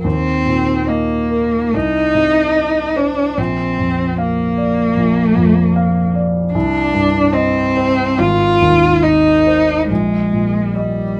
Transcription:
0.04 grand piano D#2, cello C4
0.46 grand piano A#2
0.87 cello A#3, grand piano D#5
1.30 grand piano A#4
1.74 grand piano C2, cello D#4
2.15 grand piano C3
2.56 grand piano D#5
2.96 cello D4, grand piano C5
3.37 grand piano A#1, cello C4
3.79 grand piano F2
4.17 cello A#3, grand piano F5
4.58 grand piano D5
4.97 grand piano A#1
5.36 grand piano F2
5.76 grand piano F5
6.15 grand piano D5
6.53 grand piano C2, cello D4
6.94 grand piano G2
7.33 cello C4, grand piano D#5
7.77 grand piano C5
8.19 grand piano G#1, cello F4
8.62 grand piano D#2
9.03 cello D#4, grand piano D#5
9.47 grand piano C5
9.88 grand piano A#1, cello G#3
10.32 grand piano A#2
10.74 cello G3, grand piano D#5

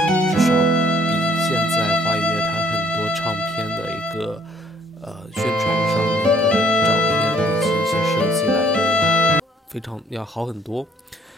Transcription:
Already playing: nylon-string guitar D#3
0.08 nylon-string guitar F#3, violin F#5
0.34 nylon-string guitar E3 G#3 B3, violin E5
5.36 nylon-string guitar A2, violin C5
5.66 nylon-string guitar E3
5.96 nylon-string guitar A3
6.25 nylon-string guitar C4, violin D5
6.52 nylon-string guitar A3, violin E5
6.82 nylon-string guitar E3
7.10 nylon-string guitar D3
7.36 nylon-string guitar E3, violin D5
7.62 nylon-string guitar A3, violin C5
7.92 nylon-string guitar E3
8.20 nylon-string guitar A3, violin D5
8.48 nylon-string guitar C4
8.75 nylon-string guitar A3, violin E5
9.02 nylon-string guitar E3
9.29 nylon-string guitar D3

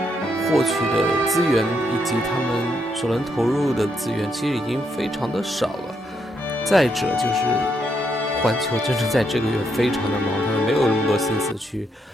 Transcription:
Already playing: grand piano F#2 F#3 A3 A4, viola F#3, cello C#4, violin F#5 A5
0.00 grand piano F#4
0.21 grand piano G2, viola E3, cello E4, violin E5 G5
0.45 grand piano G3
0.68 grand piano B3, cello G4
0.91 grand piano E4
1.14 grand piano G4
1.38 grand piano B4
1.61 grand piano A2, cello F#4, violin C#5 A5
1.87 grand piano E3
2.10 grand piano C#4
2.36 grand piano E4
2.60 cello E4, grand piano G4
2.86 grand piano C#5
3.12 grand piano D2, viola F#3, cello D4, violin D5 F#5
3.39 grand piano A2
3.67 grand piano A3
3.92 grand piano D4
4.18 grand piano F#4
4.48 grand piano A4
4.75 viola A3, grand piano D5
5.01 grand piano F#5
5.30 viola G3, grand piano D5
5.58 grand piano F#4
5.86 viola F#3, grand piano D4
6.12 grand piano A3
6.36 grand piano D2, viola D4, violin A4 D5
6.61 grand piano A2
6.86 grand piano A3, violin F#5
7.10 grand piano D4
7.34 grand piano F#4
7.59 grand piano A4
7.81 cello A4, grand piano D5, violin E5
8.04 grand piano F#5
8.27 grand piano D5
8.51 grand piano F#4
8.73 grand piano D4, violin D5
8.97 grand piano A3
9.20 grand piano D2, cello F#4, violin G4 A4
9.24 viola C#4
9.44 grand piano A2
9.66 grand piano A3
9.90 grand piano C#4
10.15 grand piano G4
10.37 grand piano A4
10.59 cello E4, grand piano C#5
10.82 grand piano G5
11.05 cello F#4, grand piano C#5
11.30 grand piano G4

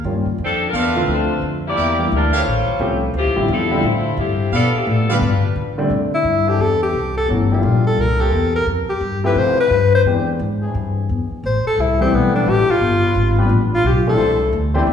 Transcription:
0.04 upright bass G2, grand piano D#3 G3 A#3 C#4 F4
0.26 muted upright bass stroke
0.38 upright bass F2
0.43 saxophone section F3 C4 D4 A4
0.69 saxophone section A#4
0.73 upright bass E2, saxophone section A3 D4 F4 B4, trumpet section C4 A4 D5 F5
0.96 grand piano D3 F3 A3 C4 F4
1.07 upright bass D2
1.11 saxophone section A3 D4 F4 C5
1.42 upright bass F2
1.67 saxophone section A#3 E4 G4 D5
1.77 upright bass E2, trumpet section G4 A#4 D5 E5
1.99 grand piano E3 G3 A#3 D4 G4
2.12 upright bass D2, saxophone section G3 D4 E4 A#4
2.33 saxophone section G3 F4 C5 C#5, trumpet section G4 A4 C#5 F5
2.46 upright bass A1
2.68 muted upright bass stroke
2.79 upright bass C2, grand piano F3 A3 C4 C#4 G4
3.14 upright bass D2, saxophone section F3 C4 E4 G4
3.25 upright bass C2
3.36 upright bass A1, grand piano D3 F3 G3 C4 E4
3.48 upright bass E2, saxophone section C4 E4 F4 A4
3.71 grand piano D3 F3 G3 C4 E4
3.83 upright bass A2, saxophone section A3 E4 F4 C5
4.17 upright bass G2, saxophone section F3 C4 E4 G4
4.52 upright bass B2, saxophone section F3 B3 D4 A4, trumpet section A4 B4 D5 F5
4.74 saxophone section E3 A3 C4 G4, muted upright bass stroke
4.86 upright bass A2, saxophone section F3 B3 D4 A4
5.09 grand piano D3 F3 G3 B3 F4, saxophone section G3 D4 F4 B4, trumpet section G4 B4 D5 F5
5.21 upright bass G2
5.44 muted upright bass stroke
5.56 upright bass D3
5.78 grand piano D3 G3 A3 C4 D4
5.90 upright bass C3
6.14 alto saxophone E4
6.24 upright bass G2
6.46 trombone section E3 C4 D4 A4, alto saxophone G4
6.58 upright bass E2, alto saxophone A4
6.83 alto saxophone G4
6.93 upright bass C2
7.17 alto saxophone A4
7.28 upright bass G1, grand piano E3 F#3 A3 C#4 F#4
7.51 grand piano F3 G3 A#3 D4 G4, alto saxophone F4
7.63 upright bass A#1
7.87 alto saxophone A4
7.98 upright bass C2, alto saxophone A#4
8.19 trombone section E3 A#3 C4 G4, alto saxophone A4
8.32 upright bass E2
8.56 alto saxophone A#4
8.66 upright bass F2
8.88 alto saxophone G4, muted upright bass stroke
9.01 upright bass G2
9.24 grand piano F3 A3 C4 E4 G4, trombone section F3 A3 E4 G4, alto saxophone B4
9.35 upright bass C3, alto saxophone C5
9.60 alto saxophone B4
9.70 upright bass G2
9.95 alto saxophone C5
10.05 upright bass E2, grand piano E3 G#3 C4 D4 G4
10.39 upright bass G#2
10.62 trombone section E3 C4 D4 G#4
10.75 upright bass G2
11.09 upright bass E2
11.31 muted upright bass stroke
11.44 upright bass A1, alto saxophone C5
11.65 alto saxophone A4, muted upright bass stroke
11.77 upright bass C2, alto saxophone E4
12.00 grand piano E3 G3 A3 C4 G4, alto saxophone C4
12.12 upright bass B1, alto saxophone B3
12.33 trombone section G3 C4 E4 A4, alto saxophone D4
12.46 upright bass A1, alto saxophone G4
12.68 alto saxophone F4, muted upright bass stroke
12.80 upright bass G1
13.03 trombone section G3 D4 F4 B4
13.15 upright bass G#1
13.38 grand piano F3 G3 B3 D4 G4, trombone section G3 D4 F4 B4
13.49 upright bass A1
13.74 alto saxophone F4
13.83 upright bass B1
13.87 alto saxophone G4
14.07 grand piano E3 A3 C4 D4 G4, alto saxophone A4
14.17 upright bass C2, trombone section A3 D4 E4 C5
14.53 upright bass D2
14.74 grand piano E3 A3 C4 D4 G4, trombone section A3 D4 E4 C5
14.87 upright bass E2

